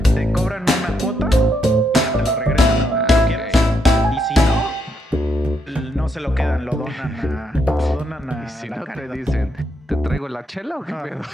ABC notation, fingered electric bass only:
X:1
M:4/4
L:1/16
Q:"Swing 16ths" 1/4=94
K:Gmix
V:1 name="Fingered electric bass" clef=bass
A,,,3 z2 G,,, z G,,, A,,, z A,, z2 A,,, z G,,, | A,,,2 z A,,,2 z A,,,2 A,,,2 z A,,,2 z3 | D,,3 z2 C,, z C,, D,, z D, z2 D,, z C,, | D,,2 z8 C,, z3 D,, G,,, |]